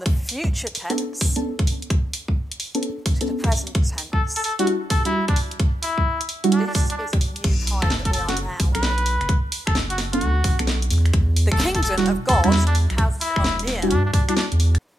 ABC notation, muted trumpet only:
X:1
M:4/4
L:1/16
Q:"Swing 16ths" 1/4=130
K:Bm
V:1 name="Muted trumpet"
z16 | z16 | z3 A z A A F z2 A E2 D z2 | z2 E3 z3 D D D D D z3 |
z3 A z A A F z3 B4- B- | B z2 A z F z F4 z4 z | z3 A z A A F z2 A E2 D z2 | z2 E3 z3 D D D D D z3 |]